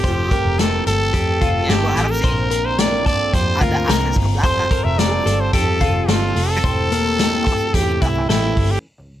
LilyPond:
<<
  \new Staff \with { instrumentName = "Clean electric guitar" } { \time 4/4 \key f \major \tempo 4 = 109 c''8 bes'4 a'8 g'8 f'8 a'4 | c''8 bes'4 a'8 g'8 f'8 bes'4 | c''8 bes'4 a'8 g'8 f'8 a'4 | c''8 bes4 a'8 g'8 e'8 a'4 | }
  \new Staff \with { instrumentName = "Trumpet" } { \time 4/4 \key f \major g'4 a'8 a'4. g'8. bes'16~ | bes'8. c''16 d''8 d''8 c''8 bes'4 r8 | c''8. e''16 d''8. c''16 a'4 f'8. a'16~ | a'2 g'8 e'8 e'8. g'16 | }
  \new Staff \with { instrumentName = "Clean electric guitar" } { \time 4/4 \key f \major <f a c' g'>8 <a c' g'>8 <f a c' g'>4 <f a c' g'>4 <f a c' g'>4 | <bes, d bes c' f'>4 <d bes c' f'>4 <bes, d bes c' f'>4 <d bes c' f'>8 <bes c' f'>8 | <f g c' f' a'>8 <c' f' a'>8 <g c' f' a'>4 <f g c' f' a'>4 <g c' f' a'>8 <c' f' a'>8 | <e a c' g'>8 <a c' g'>8 <e a c' g'>4 <e a c' g'>4 <e a c' g'>8 <a c' g'>8 | }
  \new Staff \with { instrumentName = "Picked electric bass" } { \clef bass \time 4/4 \key f \major f,,8 r16 f,,8. g,,8 f,8 f,,8 g,,8 a,,8 | bes,,2 f,8 d,8 c,8 g,,8 | f,,8 r16 f,,8. g,,8 f,8 f,,8 g,,8 f,,8 | e,,2 e,8 c,8 a,,8 g,,8 | }
  \new DrumStaff \with { instrumentName = "Drums" } \drummode { \time 4/4 <hh bd>8 <hh bd>8 <hh sn>8 hh8 <hh bd>8 <hh bd>8 <hh sn>8 hh8 | <hh bd>8 hh8 <hh sn>8 <hh bd>8 <hh bd>8 <hh bd>8 <hh sn>8 <hho bd>8 | <hh bd>8 <hh bd>8 <hh sn>8 hh8 <hh bd>8 <hh bd>8 <hh sn>8 hho8 | <hh bd>8 hh8 <hh sn>8 <hh bd>8 <hh bd>8 <hh bd>8 <hh sn>8 <hho bd>8 | }
>>